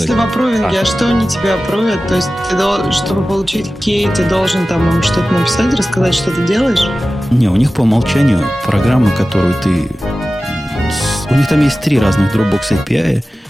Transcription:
0.08 double bass F#1, grand piano F#2 C#3 F#3 A#3 F#4, violin section A#4, bandoneon A#4 C#5
0.45 violin section B4, bandoneon B4 D#5
0.81 grand piano C#2 C#3 F#3 A#3 F#4, double bass C#2, violin section C#5, bandoneon C#5 F5
1.07 double bass F#1, grand piano F#2 C#3 F#3 A#3 F#4, violin section C#5, bandoneon C#5 F#5
1.31 violin section A#4, bandoneon D#5
1.36 bandoneon B4
1.57 double bass C#2, grand piano C#2 C#3 F#3 A#3 F#4
1.82 violin section A#4, bandoneon A#4 C#5
1.88 grand piano D#2
1.94 grand piano E2
1.99 grand piano F2
2.04 double bass F#1, grand piano F#2 D3 F#3 B3 F#4, violin section F#4
2.09 bandoneon F#4 B4
2.77 double bass F#1, grand piano F#2 D3 F#3 B3 F#4
3.03 double bass F#1, grand piano F#2 D3 F#3 B3 F#4
3.53 double bass F#1, grand piano F#2 D3 F#3 B3 F#4
3.79 double bass F#1
3.85 grand piano F1
3.91 grand piano F#1
3.97 grand piano G1
4.03 double bass G#1, grand piano G#1 G#2 D#3 G#3 B3 G#4, violin section D#4, bandoneon D#4 A#4
4.40 violin section G#4, bandoneon G#4 B4
4.76 grand piano D#1 D#2 D#3 G#3 B3 G#4, double bass D#2, violin section A#4, bandoneon A#4 C#5
5.00 grand piano G#1 G#2 D#3 G#3 B3 G#4, double bass G#1, violin section B4, bandoneon B4 D#5
5.25 violin section G#4, bandoneon A#4 C#5
5.50 grand piano D#1 D#2 D#3 G#3 B3 G#4, double bass D#2
5.76 double bass B1, violin section G#4, bandoneon G#4 B4
5.81 grand piano A#1
5.88 grand piano B1
5.95 grand piano C2
6.00 grand piano C#2 C#3 F3 G#3 C#4 G#4, double bass C#2, violin section F4, bandoneon F4 A#4
6.75 double bass G#1, grand piano G#1 G#2 F3 G#3 C#4 G#4
7.00 double bass C#2, grand piano C#2 C#3 F3 G#3 C#4 G#4
7.50 double bass G#1, grand piano G#1 G#2 F3 G#3 C#4 G#4
7.83 grand piano D#2
7.88 grand piano E2
7.95 grand piano F2
8.00 double bass F#1, grand piano F#2 F#3 A#3 C#4 G#4, violin section A#4, bandoneon D#5
8.05 bandoneon A#4
8.41 bandoneon C#5 F5, violin section C#5
8.75 double bass C#2, grand piano C#2 C#3 F#3 A#3 C#4 G#4, bandoneon D#5, violin section D#5
8.80 bandoneon F#5
9.01 double bass F#1, grand piano F#2 F#3 A#3 C#4 G#4, violin section C#5, bandoneon C#5
9.05 bandoneon G#5
9.28 violin section C#5, bandoneon C#5 F5
9.52 grand piano C#2 C#3 F#3 A#3 C#4 G#4, double bass C#2
10.01 double bass G#1, grand piano G#1 G#2 D#3 G#3 C4 G#4, violin section D#5
10.05 violin section C#5, bandoneon D#5 F#5
10.12 bandoneon F5
10.16 violin section D#5, bandoneon D#5 F#5
10.40 violin section F5, bandoneon F5 G#5
10.74 grand piano D#1 D#2 D#3 G#3 C4 G#4, double bass D#2, violin section F#5
10.78 bandoneon F#5 A#5
11.00 grand piano G#1 G#2 D#3 G#3 C4 G#4, double bass G#1, violin section G#5, bandoneon G#5 C6
11.26 violin section D#5, bandoneon F5 G#5
11.47 grand piano D#1 D#2 D#3 G#3 C4 G#4, double bass D#2
11.96 grand piano C#2 C#3 F#3 A#3 F#4, double bass C#2
12.01 bandoneon A#4 C#5, violin section A#4
12.36 violin section B4, bandoneon B4 D#5
12.71 grand piano C#2 C#3 F#3 A#3 F#4, double bass C#2, violin section C#5
12.75 bandoneon C#5 F5

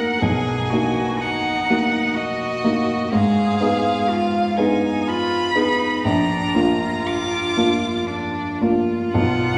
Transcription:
Already playing: grand piano A#3 D#4 F#4, cello A#4, violin F#5
0.20 grand piano B1, cello G#4, violin G#5
0.70 grand piano A#3 D#4 F#4, cello F#4
1.19 cello D#4, violin F#5
1.70 grand piano A#3 D#4 F#4
2.15 cello F#4, violin D#5
2.64 grand piano A#3 D#4 F#4
3.12 grand piano G#2, cello G#4, violin F5
3.61 grand piano B3 D#4 G#4
4.10 cello F4
4.57 grand piano B3 D#4 G#4, cello D#4, violin G#5
5.08 cello F4, violin B5
5.55 grand piano B3 D#4 G#4, cello D#4
6.04 grand piano A#1, cello D4, violin A#5
6.55 grand piano A#3 D4 F4, cello F4
7.07 violin D6
7.57 grand piano A#3 D4 F4
8.07 cello D4
8.61 grand piano A#3 D4 F4, cello F4
9.13 grand piano B1, violin F#5

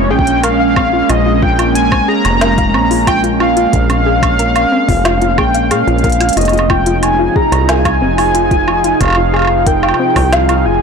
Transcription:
Already playing: acid bass F1, ambient pad G#3 A#3 C#4, soft synth lead C#5
0.10 acid bass A#1, synth arpeggio sound G#4, soft synth lead G5
0.19 kick
0.27 closed hi-hat
0.43 synth arpeggio sound A#4, soft synth lead F5, closed hi-hat, high woodblock
0.60 synth arpeggio sound F5
0.76 synth arpeggio sound C4, kick, high woodblock
0.93 synth arpeggio sound F4
1.09 acid bass A#1, synth arpeggio sound F4, soft synth lead D#5, closed hi-hat, high woodblock
1.26 synth arpeggio sound F4
1.42 synth arpeggio sound F4, soft synth lead G5, kick
1.59 synth arpeggio sound F4, closed hi-hat, high woodblock
1.75 soft synth lead G#5, closed hi-hat
1.92 synth arpeggio sound C4, kick, high woodblock
2.08 synth arpeggio sound G#4, soft synth lead A#5
2.25 acid bass F1, closed hi-hat, high woodblock
2.41 synth arpeggio sound A#4, snare, closed hi-hat
2.58 synth arpeggio sound F5, kick, closed hi-hat
2.74 acid bass A#1, synth arpeggio sound C4, high woodblock
2.91 synth arpeggio sound F4, open hi-hat
3.07 synth arpeggio sound F4, soft synth lead G5, kick, closed hi-hat, high woodblock
3.24 synth arpeggio sound F4, closed hi-hat
3.40 synth arpeggio sound F4, soft synth lead F5, high woodblock
3.57 synth arpeggio sound F4, closed hi-hat
3.73 acid bass A#1, kick, closed hi-hat
3.90 synth arpeggio sound C4, closed hi-hat, high woodblock
4.06 synth arpeggio sound G#4
4.23 kick, closed hi-hat, high woodblock
4.39 synth arpeggio sound A#4, closed hi-hat
4.56 synth arpeggio sound F5, closed hi-hat, high woodblock
4.72 synth arpeggio sound C4
4.89 acid bass F1, synth arpeggio sound F4, kick, open hi-hat
5.05 synth arpeggio sound F4, snare, closed hi-hat, high woodblock
5.22 synth arpeggio sound F4, closed hi-hat
5.38 acid bass A#1, synth arpeggio sound G#4, soft synth lead G5, kick, high woodblock
5.54 synth arpeggio sound F5, closed hi-hat
5.71 acid bass A#2, synth arpeggio sound G#4, soft synth lead F5, closed hi-hat, high woodblock
5.87 acid bass A#1, synth arpeggio sound F4, closed hi-hat
5.98 closed hi-hat
6.04 synth arpeggio sound A#4, kick, closed hi-hat
6.10 closed hi-hat
6.12 closed hi-hat
6.20 synth arpeggio sound F4, closed hi-hat, high woodblock
6.29 closed hi-hat
6.33 acid bass F1, ambient pad F4, synth arpeggio sound F4, closed hi-hat
6.37 ambient pad C3 F3 D#4 G#4, soft synth lead D#5, closed hi-hat, high woodblock
6.41 closed hi-hat
6.45 closed hi-hat, high woodblock
6.49 closed hi-hat
6.53 synth arpeggio sound F4, closed hi-hat
6.57 closed hi-hat, high woodblock
6.70 synth arpeggio sound F4, soft synth lead G5, kick, high woodblock
6.86 synth arpeggio sound F4, closed hi-hat
7.03 soft synth lead G#5, closed hi-hat, high woodblock
7.19 synth arpeggio sound F4
7.36 synth arpeggio sound G#4, soft synth lead A#5, kick
7.52 acid bass C2, closed hi-hat, high woodblock
7.69 synth arpeggio sound A#4, soft synth lead G#5, snare, closed hi-hat
7.85 synth arpeggio sound F5, kick, closed hi-hat, high woodblock
8.02 acid bass F1, synth arpeggio sound C4
8.18 synth arpeggio sound F4, open hi-hat, high woodblock
8.35 synth arpeggio sound F4, closed hi-hat
8.51 synth arpeggio sound F4, kick, closed hi-hat
8.68 synth arpeggio sound F4, high woodblock
8.84 synth arpeggio sound F4, closed hi-hat
9.01 acid bass F1, soft synth lead F5, kick, closed hi-hat, high woodblock
9.03 high woodblock
9.05 high woodblock
9.08 high woodblock
9.10 high woodblock
9.12 high woodblock
9.15 synth arpeggio sound F4, high woodblock
9.33 synth arpeggio sound G#4, high woodblock
9.36 high woodblock
9.39 high woodblock
9.42 high woodblock
9.45 high woodblock
9.47 high woodblock
9.66 synth arpeggio sound A#4, soft synth lead G5, kick, closed hi-hat
9.83 synth arpeggio sound F5, high woodblock
9.88 high woodblock
9.94 high woodblock
9.99 synth arpeggio sound C4
10.16 acid bass C2, synth arpeggio sound F4, kick, open hi-hat, high woodblock
10.32 synth arpeggio sound F4, soft synth lead F5, snare, closed hi-hat
10.49 synth arpeggio sound F4, closed hi-hat, high woodblock
10.65 acid bass F1, synth arpeggio sound F4, soft synth lead G#5

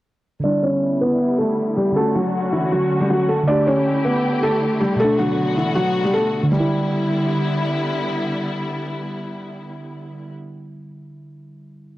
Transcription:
0.40 synth keys D3, string section E4, felt piano D5
0.44 string section D3 G3 B3, synth keys G3, felt piano D4
0.48 synth keys E4
0.63 felt piano C#4 C#5
1.01 felt piano B3 B4
1.38 felt piano A3 A4
1.76 felt piano G3 G4
1.92 synth keys D3, string section A3 C#4 F#4, felt piano A4
1.96 felt piano A3, synth keys C#4
2.00 synth keys F#4
2.15 felt piano F#3 F#4
2.52 felt piano E3 E4
2.72 felt piano F#3 F#4
3.00 felt piano G3 G4
3.10 felt piano F#3 F#4
3.29 felt piano A3 A4
3.43 synth keys D3
3.47 string section D3 E4 G4, synth keys A3, felt piano D4 D5
3.52 synth keys G4
3.67 felt piano C#4 C#5
4.05 felt piano B3 B4
4.43 felt piano A3 A4
4.81 felt piano G3 G4
4.96 synth keys B2, string section B3 F#4, felt piano A4
5.00 synth keys A3, felt piano A3
5.04 synth keys D4
5.19 felt piano F#3 F#4
5.57 felt piano E3 E4
5.75 felt piano F#3 F#4
6.04 felt piano G3 G4
6.14 felt piano A3 A4
6.43 synth keys D3
6.51 string section D3 G3 B3 E4, synth keys G3, felt piano G3
6.60 synth keys E4

